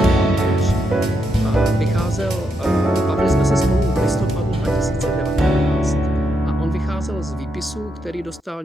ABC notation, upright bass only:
X:1
M:4/4
L:1/8
Q:"Swing" 1/4=176
K:D
V:1 name="Upright bass" clef=bass
F,,4 A,,4 | A,,4 E,,4 | F,,3 z C,,2 B,,,2 | A,,,4 E,,,4 |
D,,8- | D,,8 |]